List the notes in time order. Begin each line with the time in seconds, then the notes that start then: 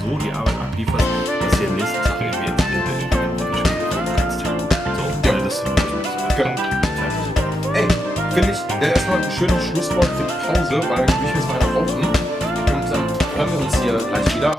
Already playing: G#1
0.08 muted clean electric guitar stroke
0.19 G1 C4 G4 A#4, closed hi-hat
0.34 muted clean electric guitar stroke, closed hi-hat
0.46 A#1 C4 G4 A#4, kick, snare, cowbell
0.61 C2, muted clean electric guitar stroke
0.73 muted clean electric guitar stroke, mid tom
0.87 G#1 C4 G4 A#4, floor tom
0.99 A#1 C4 D4 F4 A4 C5, kick, crash, cowbell
1.14 muted clean electric guitar stroke
1.26 D5, muted clean electric guitar stroke, closed hi-hat
1.40 A#1 C4 D4 A#4, closed hi-hat
1.52 C2, muted clean electric guitar stroke, kick, snare, clap, cowbell
1.67 A3 F4 C5, muted clean electric guitar stroke, closed hi-hat
1.78 C4 D4 A4 F5, closed hi-hat
1.93 A3 C4 D4 F4 A#4 C5, closed hi-hat
2.05 muted clean electric guitar stroke, muted slap bass stroke, kick, closed hi-hat, cowbell
2.20 A#2, muted clean electric guitar stroke
2.31 A3 C4 D4 F4 A4 C5 G5, closed hi-hat
2.46 A#1, muted clean electric guitar stroke, closed hi-hat
2.58 C2 C4 D4 A4 A5, kick, snare, clap, cowbell
2.73 A3 F4 C5, muted clean electric guitar stroke, closed hi-hat
2.85 F1, muted clean electric guitar stroke, open hi-hat
2.99 C4 D4 A4, closed hi-hat
3.11 A#1 C4 D4 F4 A4 C5, kick, closed hi-hat, cowbell
3.26 muted clean electric guitar stroke
3.38 D5, muted clean electric guitar stroke, closed hi-hat
3.53 A#1 C4 D4 A#4, closed hi-hat
3.64 D#5, muted clean electric guitar stroke, kick, snare, clap, cowbell
3.79 A3 F4 C5, muted clean electric guitar stroke, closed hi-hat
3.91 A1 C4 D4 A4 F5, closed hi-hat
4.06 A3 C4 D4 F4 A#4 C5, closed hi-hat
4.17 A#1, muted clean electric guitar stroke, kick, closed hi-hat, cowbell
4.32 muted clean electric guitar stroke
4.44 A1 A3 C4 D4 F4 A4 C5 D5, closed hi-hat
4.59 muted clean electric guitar stroke, closed hi-hat
4.71 F5, muted clean electric guitar stroke, kick, snare, clap, cowbell
4.85 C2 A3 C4 D4 F4 A4 C5
4.97 F1 C4 D4 A4, open hi-hat
5.12 G1, muted clean electric guitar stroke, closed hi-hat
5.23 C2 D4 E4 G4 B4 C5, kick, closed hi-hat, cowbell
5.39 muted clean electric guitar stroke, closed hi-hat
5.50 D5, muted clean electric guitar stroke, closed hi-hat
5.65 C2 D4 E4 C5, closed hi-hat
5.77 D2, kick, snare, clap, cowbell
5.92 G3 E4 B4, muted clean electric guitar stroke
6.04 D4 E4 B4 F#5, closed hi-hat
6.18 G3 D4 E4 B4 C5, closed hi-hat
6.30 muted slap bass stroke, kick, closed hi-hat, cowbell
6.45 C3, muted clean electric guitar stroke
6.57 G3 D4 E4 B4 G5, closed hi-hat
6.71 C2, muted clean electric guitar stroke, closed hi-hat
6.83 D2 D4 E4 G4 B4 A5, muted clean electric guitar stroke, kick, snare, clap, cowbell
6.98 G3 D4 E4 B4, closed hi-hat
7.09 A1 D4 E4 B4, open hi-hat
7.24 muted clean electric guitar stroke, closed hi-hat
7.36 G#1 C4 D#4 G4 A#4 C5, kick, closed hi-hat, cowbell
7.51 muted clean electric guitar stroke, closed hi-hat
7.63 D5, muted clean electric guitar stroke, closed hi-hat
7.78 A#1 C4 G4 C5, closed hi-hat
7.90 muted clean electric guitar stroke, kick, snare, clap, cowbell
8.04 G3 D#4 C5, muted clean electric guitar stroke
8.16 G#1 C4 G4 A#4 F5, closed hi-hat
8.31 G3 C4 D#4 G4 C5, closed hi-hat
8.42 G#2, muted clean electric guitar stroke, kick, closed hi-hat, cowbell
8.58 muted clean electric guitar stroke
8.69 G#2 G3 C4 D#4 G4 A#4 C5 G5, closed hi-hat
8.84 A#2, muted clean electric guitar stroke, closed hi-hat
8.95 G#2 C4 G4 A#4 G5, kick, snare, clap, cowbell
9.10 D#2 G3 D#4 C5, muted clean electric guitar stroke, closed hi-hat
9.22 muted clean electric guitar stroke, closed hi-hat
9.37 F1 C4 G4 A#4, closed hi-hat
9.48 A#1 C4 D4 F4 A4 C5, kick, closed hi-hat, cowbell
9.63 muted clean electric guitar stroke
9.75 D5, muted clean electric guitar stroke, closed hi-hat
9.90 A#1 C4 D4 A#4, closed hi-hat
10.02 C2 D#5, muted clean electric guitar stroke, kick, snare, clap, cowbell
10.16 A3 F4 C5, muted clean electric guitar stroke, closed hi-hat
10.28 C4 D4 A4 F5, closed hi-hat
10.43 A3 C4 D4 F4 A#4 C5, closed hi-hat
10.55 muted slap bass stroke, kick, closed hi-hat, cowbell
10.70 A#2, muted clean electric guitar stroke, closed hi-hat
10.81 A3 C4 D4 F4 A4 C5 G5, closed hi-hat
10.96 A#1, muted clean electric guitar stroke, closed hi-hat
11.08 C2 C4 D4 A4 A5, kick, snare, clap, cowbell
11.23 A3 F4 D5, muted clean electric guitar stroke
11.34 F1, muted clean electric guitar stroke, open hi-hat
11.49 C4 D4 A4, closed hi-hat
11.61 A#1 C4 D4 F4 A4 C5, kick, closed hi-hat, cowbell
11.76 muted clean electric guitar stroke
11.87 D5, muted clean electric guitar stroke, closed hi-hat
12.02 A#1 C4 D4 A#4, closed hi-hat
12.14 muted clean electric guitar stroke, kick, snare, clap, cowbell
12.29 A3 F4 D5, muted clean electric guitar stroke
12.41 A1 C4 D4 A4 F5, closed hi-hat
12.55 A3 C4 D4 F4 A#4 D5, closed hi-hat
12.67 A#1, muted clean electric guitar stroke, kick, closed hi-hat, cowbell
12.82 muted clean electric guitar stroke, closed hi-hat
12.93 A1 A3 C4 D4 F4 A4 C5 D5, closed hi-hat
13.08 muted clean electric guitar stroke, closed hi-hat
13.20 C4 D4 A4 D5, kick, snare, clap, cowbell
13.35 C2 A3 F4 D5, muted clean electric guitar stroke
13.47 F1, muted clean electric guitar stroke, open hi-hat
13.61 G1 C4 D4 A4, closed hi-hat
13.73 C2 B3 D4 E4 G4 B4 C5, kick, closed hi-hat, cowbell
13.89 muted clean electric guitar stroke, closed hi-hat
14.00 D5, muted clean electric guitar stroke, closed hi-hat
14.15 C2 D4 E4 C5, closed hi-hat
14.27 D2 E5, kick, snare, clap, cowbell
14.41 B3 G4 D5, muted clean electric guitar stroke, closed hi-hat
14.48 G5